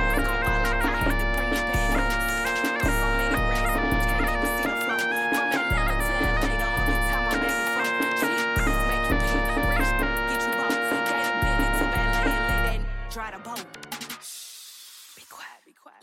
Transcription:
0.00 12.68 A#2 medium
0.00 12.68 A#3 medium
0.00 0.14 C5 loud
0.14 0.18 D5 medium
0.14 concert bass drum medium
0.14 snare medium
0.18 0.42 A#4 medium
0.42 0.64 C5 medium
0.62 0.73 A#4 medium
0.62 snare soft
0.73 0.81 C5 medium
0.81 0.88 A#4 medium
0.81 snare medium
0.88 0.94 G#4 medium
0.94 1.10 A#4 medium
1.06 1.95 D5 medium
1.06 concert bass drum medium
1.06 snare loud
1.51 snare medium
1.95 2.45 A#4 loud
1.95 1.99 F5 loud
1.95 concert bass drum medium
1.95 snare loud
2.45 2.76 C5 medium
2.64 snare medium
2.76 2.80 D5 medium
2.80 2.88 C5 medium
2.86 3.34 A#4 loud
2.86 concert bass drum medium
2.86 snare loud
3.31 3.65 D#5 loud
3.31 snare medium
3.65 3.78 D#5 medium
3.65 3.69 F5 medium
3.75 4.20 D5 medium
3.75 concert bass drum medium
3.75 snare medium
4.20 4.24 F5 medium
4.20 snare medium
4.24 4.28 D5 medium
4.24 4.35 D#5 medium
4.35 4.66 D5 medium
4.43 snare medium
4.65 4.89 F5 loud
4.65 concert bass drum medium
4.65 snare medium
4.87 5.12 G5 loud
4.87 snare soft
5.10 5.57 G#5 loud
5.10 snare soft
5.32 snare medium
5.54 5.78 F5 loud
5.54 concert bass drum soft
5.54 snare medium
5.78 5.87 D#5 medium
5.87 6.00 D#5 medium
5.87 5.90 F5 medium
5.99 6.37 D5 loud
5.99 snare soft
6.21 snare medium
6.37 6.45 D#5 medium
6.43 7.34 D5 loud
6.43 concert bass drum medium
6.43 snare medium
6.88 snare medium
7.33 7.79 A#4 medium
7.33 concert bass drum medium
7.33 snare loud
7.77 8.23 C5 loud
7.77 snare soft
8.00 snare medium
8.22 8.60 A#4 loud
8.22 concert bass drum soft
8.22 snare loud
8.60 8.67 F5 medium
8.67 9.12 D#5 loud
8.67 snare medium
9.12 9.49 D5 medium
9.12 concert bass drum medium
9.12 snare loud
9.34 snare medium
9.49 9.57 D#5 medium
9.57 9.76 D5 medium
9.57 snare medium
9.76 10.03 C5 loud
9.76 9.80 F5 loud
9.76 snare medium
10.02 12.23 A#4 medium
10.02 concert bass drum medium
10.02 snare medium
10.47 snare soft
10.69 snare medium
10.92 concert bass drum medium
10.92 snare loud
11.14 snare soft
11.37 snare soft
11.59 snare medium
11.81 concert bass drum medium
11.81 snare loud
12.23 12.68 A#4 medium
12.23 12.27 C5 medium
12.23 snare medium

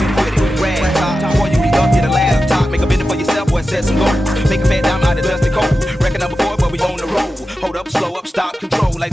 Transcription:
0.00 0.79 G#1 loud
0.00 0.81 G#2 medium
0.00 0.20 G3 medium
0.00 0.20 C4 medium
0.00 0.20 D#4 medium
0.00 1.18 C6 medium
0.13 closed hi-hat soft
0.13 shaker soft
0.36 1.03 G3 medium
0.36 1.03 D#4 medium
0.36 0.64 C5 medium
0.36 closed hi-hat soft
0.36 shaker medium
0.59 1.11 C#5 loud
0.59 kick soft
0.59 cross-stick medium
0.59 closed hi-hat soft
0.59 shaker soft
0.83 1.05 D#2 loud
0.83 1.76 D#3 medium
0.83 kick medium
0.83 closed hi-hat medium
0.83 shaker medium
1.06 1.55 D#2 medium
1.06 1.75 G3 medium
1.06 1.75 C4 medium
1.06 1.75 D#4 medium
1.06 1.59 D#5 medium
1.06 closed hi-hat soft
1.06 shaker soft
1.30 cross-stick medium
1.30 closed hi-hat soft
1.30 shaker medium
1.54 1.76 G#1 loud
1.54 kick soft
1.54 closed hi-hat soft
1.54 shaker soft
1.58 2.05 F5 medium
1.78 2.74 C2 medium
1.78 2.75 C3 medium
1.78 2.10 G3 medium
1.78 2.10 A#3 medium
1.78 2.10 D#4 medium
1.78 kick medium
1.78 closed hi-hat medium
1.78 shaker medium
2.02 3.00 C5 soft
2.02 closed hi-hat soft
2.02 shaker soft
2.07 2.32 G5 loud
2.27 2.61 G3 medium
2.27 2.61 A#3 medium
2.27 2.62 D#4 medium
2.27 2.54 D#5 loud
2.27 cross-stick medium
2.27 closed hi-hat soft
2.27 shaker medium
2.52 3.53 G#4 medium
2.52 kick soft
2.52 closed hi-hat soft
2.52 shaker soft
2.77 3.01 G#1 loud
2.77 3.78 G#2 medium
2.77 2.93 G3 medium
2.77 2.93 C4 medium
2.77 2.94 D#4 medium
2.77 kick medium
2.77 closed hi-hat medium
2.77 shaker medium
3.03 3.57 D#2 medium
3.03 3.79 C4 medium
3.03 3.79 D#4 medium
3.03 closed hi-hat soft
3.03 shaker soft
3.29 cross-stick medium
3.29 closed hi-hat soft
3.29 shaker medium
3.55 3.81 G#1 loud
3.55 kick soft
3.55 closed hi-hat soft
3.55 shaker soft
3.79 7.80 G#1 medium
3.79 7.80 G#2 medium
3.79 shaker medium
3.83 7.86 G3 medium
3.83 7.81 C5 soft
3.83 7.83 C5 medium
3.89 7.91 C4 medium
3.94 7.95 D#4 medium

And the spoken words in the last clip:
hit it, hit it. Rag top. Before you re up, get a laptop. Make a minute for yourself, boy, set some goals. Make a fat dime out of dusty cold. Reckon number four, but we on the road. Hold up, slow up, stop, control like